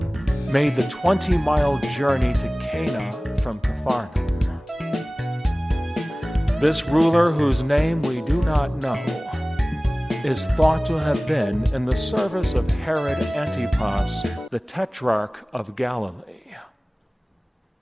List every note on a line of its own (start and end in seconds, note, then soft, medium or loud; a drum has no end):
0.00 0.12 G#1 medium
0.00 0.11 E4 medium
0.00 0.11 G#4 medium
0.00 0.11 B4 medium
0.00 0.11 C#5 medium
0.00 floor tom medium
0.14 0.25 A1 medium
0.14 floor tom medium
0.27 0.47 B1 loud
0.27 0.50 D4 medium
0.27 0.50 F#4 medium
0.27 0.50 G#4 medium
0.27 0.50 C#5 loud
0.27 kick loud
0.27 crash medium
0.47 0.55 D#5 medium
0.53 0.79 E5 medium
0.53 closed hi-hat medium
0.66 0.86 B2 medium
0.66 0.89 D4 medium
0.66 0.89 F#4 medium
0.66 0.89 G#4 medium
0.66 0.89 C#5 medium
0.80 1.33 F#5 loud
0.80 snare loud
0.80 closed hi-hat medium
1.05 1.25 E2 medium
1.05 1.35 D4 medium
1.05 1.35 F#4 medium
1.05 1.35 G#4 medium
1.05 1.35 C#5 medium
1.05 closed hi-hat medium
1.31 1.51 D2 medium
1.31 2.08 G#5 loud
1.31 kick loud
1.31 closed hi-hat loud
1.57 1.77 B1 medium
1.57 1.79 D4 medium
1.57 1.80 F#4 medium
1.57 1.80 G#4 medium
1.57 1.80 C#5 medium
1.57 kick loud
1.57 closed hi-hat medium
1.83 1.93 B2 loud
1.83 snare loud
1.83 closed hi-hat loud
1.96 2.18 D4 medium
1.96 2.18 F#4 medium
1.96 2.18 G#4 medium
1.96 2.19 C#5 medium
2.09 2.19 F#2 medium
2.09 2.37 E5 medium
2.09 closed hi-hat medium
2.22 2.31 A1 medium
2.22 kick loud
2.34 2.64 B1 loud
2.34 2.57 D#4 medium
2.34 2.57 G#4 medium
2.34 2.57 A4 medium
2.34 2.57 C#5 medium
2.34 3.38 D#5 loud
2.34 kick loud
2.34 closed hi-hat loud
2.60 closed hi-hat medium
2.73 2.83 D#2 medium
2.73 2.96 D#4 medium
2.73 2.96 G#4 medium
2.73 2.96 A4 medium
2.73 2.96 C#5 medium
2.86 muted slap bass stroke soft
2.86 snare loud
2.86 closed hi-hat medium
2.99 3.09 B2 loud
3.12 3.42 D#4 medium
3.12 3.42 G#4 medium
3.12 3.42 A4 medium
3.12 3.42 C#5 loud
3.12 closed hi-hat medium
3.25 3.35 B1 medium
3.38 kick loud
3.38 closed hi-hat medium
3.64 3.83 D2 medium
3.64 3.77 C#5 medium
3.64 3.76 F#5 medium
3.64 kick loud
3.64 closed hi-hat medium
3.77 3.90 D#5 medium
3.77 3.89 A5 medium
3.89 4.02 F#5 medium
3.89 4.02 B5 medium
3.89 snare loud
3.89 closed hi-hat loud
4.03 4.28 D#5 medium
4.03 4.27 G#5 medium
4.15 4.55 E2 loud
4.15 4.67 D4 loud
4.15 4.67 F#4 medium
4.15 4.67 A4 medium
4.15 4.67 B4 loud
4.15 kick medium
4.15 closed hi-hat medium
4.28 kick loud
4.41 kick loud
4.41 closed hi-hat loud
4.67 4.96 E5 loud
4.67 closed hi-hat medium
4.80 5.00 E3 medium
4.80 5.02 D4 medium
4.80 5.02 F#4 medium
4.80 5.03 A4 medium
4.80 5.03 D5 medium
4.93 5.47 F#5 loud
4.93 snare loud
4.93 closed hi-hat medium
5.18 5.38 B2 medium
5.18 5.49 D4 medium
5.18 5.49 F#4 medium
5.18 5.49 A4 medium
5.18 5.49 B4 medium
5.18 closed hi-hat medium
5.45 5.65 E2 loud
5.45 6.24 G#5 loud
5.45 kick loud
5.45 closed hi-hat loud
5.70 5.90 E2 medium
5.70 5.93 D4 medium
5.70 5.93 F#4 medium
5.70 5.93 A4 medium
5.70 5.93 B4 medium
5.70 kick loud
5.70 closed hi-hat medium
5.96 6.06 E3 loud
5.96 snare loud
5.96 closed hi-hat loud
6.09 6.22 D4 medium
6.09 6.22 F#4 medium
6.09 6.22 A4 medium
6.09 6.21 B4 medium
6.22 6.32 A1 loud
6.22 6.74 C#4 medium
6.22 6.74 E4 medium
6.22 6.74 G#4 medium
6.22 6.74 B4 medium
6.22 6.49 F#5 loud
6.22 closed hi-hat medium
6.35 6.45 G#1 medium
6.35 kick loud
6.48 6.78 A1 loud
6.48 7.48 E5 loud
6.48 kick loud
6.48 closed hi-hat loud
6.74 closed hi-hat medium
6.86 6.97 A1 medium
6.86 7.09 C#4 medium
6.86 7.09 E4 medium
6.86 7.09 G#4 medium
6.86 7.10 B4 medium
7.00 muted slap bass stroke soft
7.00 snare loud
7.00 closed hi-hat medium
7.13 7.23 A2 medium
7.25 7.56 C#4 medium
7.25 7.37 C#4 medium
7.25 7.56 E4 medium
7.25 7.56 G#4 medium
7.25 7.37 A4 medium
7.25 7.56 B4 loud
7.25 7.37 C#5 medium
7.25 closed hi-hat medium
7.38 7.48 G#2 loud
7.52 7.63 C#4 medium
7.52 7.63 A4 medium
7.52 7.63 C#5 medium
7.52 kick loud
7.52 closed hi-hat loud
7.77 7.97 A1 loud
7.77 8.00 C#4 medium
7.77 8.00 E4 medium
7.77 8.00 G#4 medium
7.77 8.00 B4 loud
7.77 kick loud
7.77 closed hi-hat medium
8.03 snare loud
8.03 closed hi-hat loud
8.16 8.39 C#4 medium
8.16 8.39 E4 medium
8.16 8.39 G#4 medium
8.16 8.39 B4 loud
8.29 8.49 A1 medium
8.29 8.51 C#4 medium
8.29 8.51 A4 medium
8.29 8.51 C#5 loud
8.29 kick medium
8.29 open hi-hat medium
8.42 kick loud
8.55 8.75 B1 loud
8.55 8.78 D4 medium
8.55 8.78 F#4 medium
8.55 8.78 G#4 medium
8.55 8.78 C#5 loud
8.55 kick loud
8.55 closed hi-hat loud
8.81 9.09 E5 loud
8.81 closed hi-hat medium
8.94 9.14 B2 loud
8.94 9.16 D4 medium
8.94 9.17 F#4 medium
8.94 9.17 G#4 medium
8.94 9.17 C#5 medium
9.07 9.61 F#5 loud
9.07 snare loud
9.07 closed hi-hat medium
9.32 9.53 E2 medium
9.32 9.63 D4 medium
9.32 9.63 F#4 medium
9.32 9.63 G#4 medium
9.32 9.63 C#5 medium
9.32 closed hi-hat medium
9.59 9.79 D2 loud
9.59 10.39 G#5 loud
9.59 kick loud
9.59 closed hi-hat loud
9.85 10.04 B1 medium
9.85 10.07 D4 medium
9.85 10.07 F#4 medium
9.85 10.07 G#4 medium
9.85 10.07 C#5 medium
9.85 kick loud
9.85 closed hi-hat medium
10.10 10.20 B2 loud
10.10 snare loud
10.10 closed hi-hat loud
10.23 10.46 D4 medium
10.23 10.46 F#4 medium
10.23 10.46 G#4 medium
10.23 10.46 C#5 medium
10.36 10.46 F#2 medium
10.36 10.63 E5 loud
10.36 closed hi-hat medium
10.49 10.59 A1 medium
10.49 kick loud
10.62 10.92 B1 loud
10.62 10.84 D#4 medium
10.62 10.85 G#4 medium
10.62 10.85 A4 medium
10.62 10.85 C#5 medium
10.62 11.62 D#5 loud
10.62 kick loud
10.62 closed hi-hat loud
10.88 closed hi-hat medium
11.01 11.11 D#2 medium
11.01 11.23 D#4 medium
11.01 11.24 G#4 medium
11.01 11.24 A4 medium
11.01 11.24 C#5 medium
11.14 snare loud
11.14 closed hi-hat medium
11.27 11.37 B2 medium
11.39 11.69 D#4 medium
11.39 11.70 G#4 medium
11.39 11.70 A4 medium
11.39 11.70 D#5 loud
11.39 closed hi-hat medium
11.53 11.62 B1 medium
11.66 kick loud
11.66 closed hi-hat loud
11.91 12.11 D2 medium
11.91 12.14 D#4 medium
11.91 12.14 G#4 medium
11.91 12.14 A4 medium
11.91 12.14 D#5 loud
11.91 kick loud
11.91 closed hi-hat medium
12.17 snare loud
12.17 closed hi-hat loud
12.30 12.43 D#4 medium
12.30 12.43 G#4 medium
12.30 12.42 A4 medium
12.30 12.43 C#5 loud
12.43 12.83 E2 medium
12.43 12.95 D4 loud
12.43 12.95 F#4 medium
12.43 12.95 A4 medium
12.43 12.95 B4 loud
12.43 kick medium
12.43 closed hi-hat medium
12.56 kick loud
12.69 kick loud
12.69 closed hi-hat loud
12.95 13.69 E5 loud
12.95 closed hi-hat medium
13.08 13.28 E2 medium
13.08 13.30 D4 medium
13.08 13.30 F#4 medium
13.08 13.30 A4 medium
13.08 13.31 B4 medium
13.21 snare loud
13.21 closed hi-hat medium
13.46 13.66 F#2 loud
13.46 13.76 D4 medium
13.46 13.76 F#4 medium
13.46 13.77 A4 medium
13.46 13.77 B4 medium
13.46 closed hi-hat medium
13.72 13.98 B1 medium
13.72 14.46 F#5 loud
13.72 kick loud
13.72 closed hi-hat loud
13.98 14.18 A1 loud
13.98 14.21 D4 medium
13.98 14.21 F#4 medium
13.98 14.21 A4 medium
13.98 14.21 B4 medium
13.98 kick medium
13.98 closed hi-hat medium
14.24 14.34 E2 loud
14.24 snare loud
14.24 closed hi-hat loud
14.37 14.48 D4 medium
14.37 14.48 F#4 medium
14.37 14.48 A4 medium
14.37 14.48 B4 loud